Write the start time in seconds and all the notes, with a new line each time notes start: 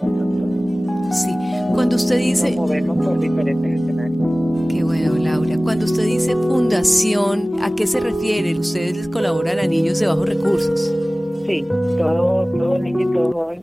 0.02 F#3 G#3 B3 D#4
0.07 G#4
0.88 G#5
1.11 F#5
1.52 D#5
1.69 F#3 A3 B3 E4
1.74 G#4
2.95 E3 G#3 B3 C#4
3.00 G#4
4.19 E3 G#3 B3 C#4
4.24 E4
5.02 E3 G#3 B3 D#4
5.07 F#4
5.87 F#4
6.11 B4
6.29 F#4 G#4
6.52 F#4
6.70 F#3 A3 E4
7.53 E4
7.94 G#4
8.37 E3 G#3 C#4
9.20 B4
9.62 D#3 G3 C#4
10.03 A#4
10.45 A#4
11.70 G#2 F#3 B3 B4
12.53 C#3 G#3 B3 F4
12.95 F#4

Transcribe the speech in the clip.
juntos todos. Sí, cuando usted dice... nos movemos por diferentes escenarios. Qué bueno, Laura. Cuando usted dice fundación, ¿a qué se refiere? ¿Ustedes les colaboran a niños de bajos recursos? Sí, todo, todo niño y todo joven